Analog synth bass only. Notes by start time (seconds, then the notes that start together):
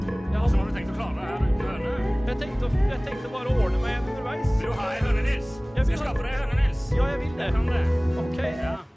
0.08 C#2
0.27 C#2
0.46 B1
1.40 B1
1.98 A1
2.36 F#1
2.54 F#1
3.49 A1
3.87 A1
4.26 A2
4.44 A2
5.01 A1
5.59 B1
5.77 B1
6.15 E1
6.53 F#1
6.91 E2
7.48 D#2
8.05 E2
8.43 B1
8.62 B1